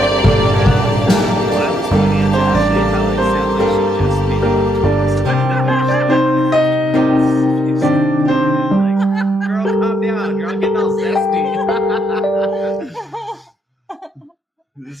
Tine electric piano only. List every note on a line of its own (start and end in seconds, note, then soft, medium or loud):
0.00 1.87 G3 medium
0.00 0.21 G4 medium
0.00 0.22 A4 soft
0.00 0.22 A#4 medium
0.23 1.05 G4 medium
0.23 1.05 A4 soft
0.23 1.05 A#4 medium
1.08 1.89 G4 medium
1.08 1.89 A#4 medium
1.92 5.21 G3 medium
2.76 3.56 G4 medium
2.76 3.57 A4 soft
2.76 3.57 A#4 medium
3.59 4.39 G4 medium
3.59 4.40 A4 soft
3.59 4.40 A#4 medium
4.42 5.23 G4 medium
4.42 5.23 A#4 medium
5.26 8.68 C3 medium
6.09 6.92 C4 medium
6.09 6.92 D#4 medium
6.94 7.79 C4 medium
6.94 7.79 D#4 medium
7.82 8.69 D#3 medium
7.82 8.69 C4 medium
7.82 8.69 D4 medium
8.71 12.74 G3 medium
9.65 10.61 G4 medium
9.65 10.61 A4 soft
9.65 10.61 A#4 medium
10.63 11.65 G4 medium
10.63 11.65 A4 medium
10.63 11.65 A#4 medium
11.16 11.65 G5 medium
11.68 12.75 G4 soft
11.68 12.75 A4 soft
11.68 12.75 A#4 medium
11.68 12.19 F5 medium
12.24 12.75 D5 medium